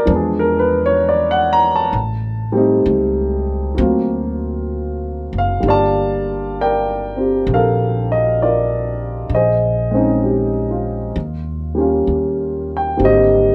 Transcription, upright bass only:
0.07 E2
1.93 A1
2.86 C#2
3.78 D2
5.33 F#1
5.63 G1
7.47 A#1
9.30 A#1
11.16 D#2
12.07 D#2
12.99 G#1

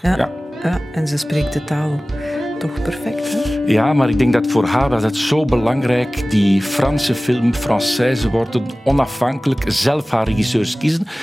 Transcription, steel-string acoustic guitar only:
0.07 D2 F#3 C4 D4
0.52 F4
0.75 D3 A4
0.97 F4
1.21 A3 D4
1.32 C4
1.43 A2 F4
1.66 A4
1.88 F#3 F4
2.11 D3 D4
2.33 F4
2.56 A4
2.77 D2 F4
3.00 D4
3.23 D4
3.46 D3
3.94 C4
4.15 A2
4.82 D3
5.50 D2 F#3 C4 D4
5.96 F4
6.18 D3 A4
6.41 F4
6.64 D4
6.87 A2 F4
7.10 A4
7.32 F#3 F4
7.55 D3 D4
7.79 F4
8.02 A4
8.22 A2 F4
8.48 C4
8.72 A3
8.89 E3
9.59 E2
10.06 A3
10.28 B2
10.73 C#3

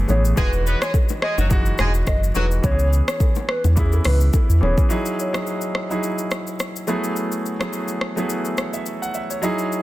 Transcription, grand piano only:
Already playing: E3 A3 B3 G#4
0.08 E3 A3 B3 G#4
0.36 E3 G#3 D#4 F#4
1.49 E3 G#3 D#4 F#4
2.34 E3 G#3 D#4 F#4
2.62 E3 B3 C#4 F#4
2.71 G#4
3.76 E3 B3 C#4 E4
4.61 E3 B3 C#4 G#4
4.89 F#3 D#4 E4 G#4
5.33 F#3 D#4 E4 G#4
5.89 F#3 D#4 E4 G#4
6.87 F#3 A3 B3 E4 G#4
7.59 F#3 A3 B3 E4 G#4
8.16 F#3 A3 B3 E4 G#4
8.58 C#5
8.74 E5
9.02 F#5
9.15 E5
9.30 C#5
9.42 F#3 D#4 E4 G#4

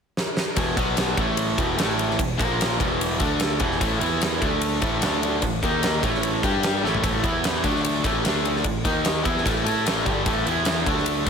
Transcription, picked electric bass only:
0.57 E1
0.77 B1
1.17 A1
1.58 E1
1.80 A1
2.19 E1
2.40 A#1
2.80 E1
3.20 D2
3.61 E1
3.81 A1
4.02 E2
4.42 D2
4.82 A1
5.04 D2
5.43 A1
5.63 D#2
6.04 A1
6.44 G2
6.84 A1
7.04 A1
7.24 E2
7.64 D2
8.04 A1
8.25 D2
8.65 A1
8.85 D#2
9.25 E2
9.46 A1
9.67 A2
9.87 A1
10.07 G1
10.26 A1
10.48 E2
10.87 D2

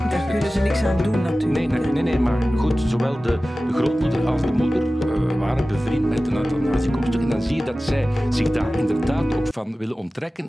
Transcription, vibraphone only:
1.29 D#4
1.43 B3
1.72 D#4
1.86 C#4
1.99 B3
2.30 A#3
2.44 A3
3.60 B3
3.75 D#4
4.02 E4
4.16 D#4
4.32 C#4
4.45 B3
4.58 D#4
5.89 D#4
6.04 B3
6.33 D#4
6.47 D4
6.62 C4
6.91 B3
7.06 A#3
8.21 B3
8.34 D#4
8.62 E4
8.76 D#4
8.90 B3
9.04 C#4
9.18 D#4

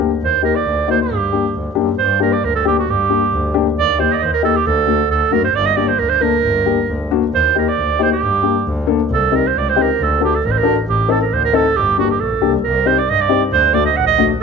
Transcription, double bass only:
0.21 D#2
0.65 D2
1.10 G2
1.54 D2
1.77 F#2
1.99 G2
2.44 D2
2.88 G2
3.33 D2
3.78 D#2
4.22 D#2
4.66 D2
5.10 D2
5.33 F#2
5.54 G1
5.99 D2
6.43 G1
6.88 D2
7.33 D#2
7.78 D2
8.22 G2
8.66 D2
9.10 C2
9.55 C#2
9.99 D2
10.44 A1
10.88 A1
11.32 D2
11.76 G1
12.20 A#1
12.43 C2
12.64 C2
13.08 G2
13.52 D2
13.96 A#1

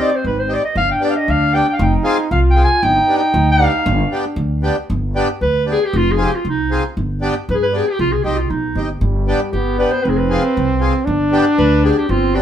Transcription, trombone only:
Already playing: C4
0.75 D4
1.80 D#4
2.31 F4
2.84 D#4
3.86 D4
9.01 G3
9.53 B3
10.03 C4
11.05 D4
12.10 C4

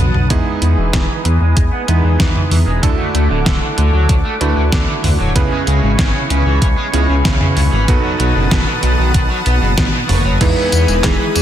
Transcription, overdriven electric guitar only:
0.30 E3
0.46 B3
0.62 B3
0.78 E3
0.94 E3
1.09 E3
1.25 E3
1.41 G#3
1.57 G#3
1.73 B3
1.88 B3
2.04 E3
2.20 E3
2.36 E3
2.51 E3
2.67 G#3
2.83 D3
2.99 A3
3.15 A3
3.30 D3
3.46 D3
3.62 D3
3.78 D3
3.94 F#3
4.09 F#3
4.25 A3
4.41 A3
4.57 D3
4.73 D3
4.88 D3
5.04 D3
5.20 F#3
5.36 C#3
5.52 G#3
5.67 G#3
5.83 C#3
5.99 C#3
6.15 C#3
6.30 C#3
6.46 E3
6.62 E3
6.78 G#3
6.93 G#3
7.09 C#3
7.25 C#3
7.41 C#3
7.57 C#3
7.72 E3
7.88 B2
8.04 F#3
8.20 F#3
8.36 B2
8.51 B2
8.67 B2
8.83 B2
8.98 D#3
9.14 D#3
9.30 F#3
9.46 B3
9.62 B2
9.78 B2
9.93 B2
10.09 F#3
10.25 F#3
10.41 E3
10.57 B3
10.73 B3
10.88 E3
11.04 E3
11.20 E3
11.36 E3

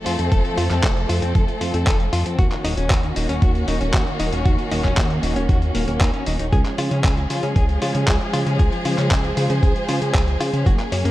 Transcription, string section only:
Already playing: F3 A3 C4 A4
2.38 D#3 A#3 C#4 F#4
6.53 F3 G#3 G#4
8.59 C5
10.66 F#3 A#3 C#4

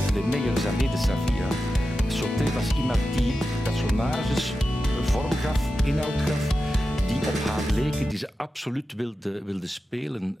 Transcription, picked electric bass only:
0.09 A1
0.45 A1
0.57 A1
0.81 A1
1.04 A1
1.28 C#2
1.53 A1
1.75 A1
1.99 A1
2.37 A1
2.48 A1
2.71 A1
2.94 A1
3.18 C#2
3.41 A1
3.65 A1
3.89 B1
4.24 B1
4.36 B1
4.61 B1
4.84 B1
5.08 D2
5.31 B1
5.56 B1
5.79 D2
6.15 D2
6.27 D2
6.51 D2
6.75 D2
6.99 F#2
7.22 D2
7.46 D2
7.69 D2
7.94 D2

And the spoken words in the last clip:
les meilleures années de sa vie. Sautet was iemand die personages vorm gaf, inhoud gaf, die op haar leken, die ze absoluut wilde, wilde spelen.